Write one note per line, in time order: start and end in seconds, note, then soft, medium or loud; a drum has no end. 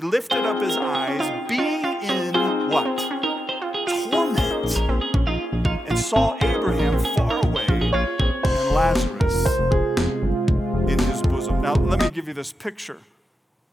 0.31 2.31 C4 medium
0.31 0.42 F4 medium
0.31 2.31 F4 medium
0.31 2.31 G#4 medium
0.31 0.48 C5 loud
0.44 0.65 D#4 medium
0.69 0.78 A#4 medium
0.82 1.03 C4 medium
0.95 1.03 G#4 medium
1.07 1.18 C#4 medium
1.20 1.41 D#4 medium
1.20 1.37 F4 medium
1.58 1.67 D#4 medium
1.58 1.79 F4 medium
1.84 1.92 F4 medium
1.84 2.05 F4 medium
2.09 2.30 C4 medium
2.09 2.18 G#4 medium
2.34 4.09 C4 medium
2.34 4.09 F4 medium
2.34 2.45 F4 medium
2.34 4.09 G#4 medium
2.34 2.52 C5 medium
2.47 2.68 D#4 medium
2.73 2.81 A#4 medium
2.85 3.06 C4 medium
2.98 3.07 G#4 medium
3.11 3.21 C#4 medium
3.23 3.44 D#4 medium
3.23 3.32 A#4 medium
3.49 3.58 C5 medium
3.62 3.82 F4 medium
3.74 3.83 G#4 medium
3.87 4.08 F4 medium
3.87 3.96 F4 medium
4.12 4.33 C4 medium
4.12 4.38 C4 medium
4.12 4.38 F4 soft
4.12 4.21 G#4 medium
4.12 4.36 G#4 medium
4.38 4.49 A#1 loud
4.38 6.37 A#3 medium
4.38 6.37 C#4 medium
4.38 4.48 F4 medium
4.38 6.37 G#4 medium
4.38 4.55 C5 loud
4.38 kick loud
4.51 4.71 D#4 medium
4.63 4.75 A#1 loud
4.76 4.87 A#1 medium
4.76 4.85 A#4 medium
4.89 5.00 A#1 loud
4.89 5.10 C4 medium
5.01 5.10 G#4 medium
5.14 5.25 A#1 loud
5.14 5.25 C#4 medium
5.14 kick loud
5.27 5.38 A#1 loud
5.27 5.48 D#4 medium
5.27 5.44 F4 medium
5.52 5.64 A#1 loud
5.65 5.76 A#1 medium
5.65 5.74 D#4 medium
5.65 5.86 F4 medium
5.65 kick medium
5.90 6.02 A#1 loud
5.90 6.11 F4 medium
5.90 5.99 F4 medium
6.16 6.27 G#1 medium
6.16 6.37 C4 medium
6.16 6.25 G#4 medium
6.41 6.53 A#1 loud
6.41 8.41 A#3 medium
6.41 8.41 C#4 medium
6.41 6.52 F4 medium
6.41 8.41 G#4 medium
6.41 6.59 C5 medium
6.41 kick loud
6.54 6.75 D#4 medium
6.67 6.78 A#1 loud
6.79 6.91 A#1 medium
6.79 6.88 A#4 medium
6.92 7.03 A#1 loud
6.92 7.13 C4 medium
7.05 7.14 G#4 medium
7.17 7.29 A#2 medium
7.17 7.28 C#4 medium
7.17 kick loud
7.30 7.51 D#4 medium
7.30 7.39 A#4 medium
7.43 7.54 A#1 loud
7.43 kick medium
7.56 7.65 C5 medium
7.68 7.80 A#1 medium
7.68 7.89 F4 medium
7.68 kick medium
7.81 7.92 A#1 medium
7.81 7.90 G#4 medium
7.93 8.05 A#1 loud
7.93 8.15 F4 medium
7.93 8.03 F4 medium
7.93 8.46 C#5 loud
8.19 8.31 A#1 medium
8.19 8.40 C4 medium
8.19 8.28 G#4 medium
8.19 kick medium
8.43 8.56 F1 loud
8.43 12.10 C3 medium
8.43 12.10 G#3 medium
8.43 12.10 F4 medium
8.43 8.91 C5 medium
8.43 kick loud
8.43 crash medium
8.70 8.81 F1 loud
8.83 8.94 F1 medium
8.95 9.07 F1 loud
8.95 snare loud
9.20 9.32 F1 loud
9.20 9.47 A#4 medium
9.20 kick loud
9.34 9.45 F1 loud
9.45 9.72 C5 loud
9.45 kick medium
9.59 9.70 F1 medium
9.71 9.83 F1 loud
9.71 10.19 G#4 medium
9.71 kick medium
9.97 10.09 F1 loud
9.97 snare loud
10.23 10.34 G1 medium
10.48 10.59 F1 loud
10.48 kick loud
10.74 10.85 F1 loud
10.86 10.97 F1 loud
10.99 11.10 F1 medium
10.99 snare loud
11.24 11.35 F2 loud
11.24 kick loud
11.50 11.61 F1 loud
11.75 11.86 F1 medium
11.75 kick medium
11.88 11.99 F1 medium
11.99 12.10 F1 loud
11.99 12.10 D#5 loud
11.99 snare loud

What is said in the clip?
lifted up his eyes, being in what? Torment, and saw Abraham far away and Lazarus in his bosom. Now, let me give you this picture.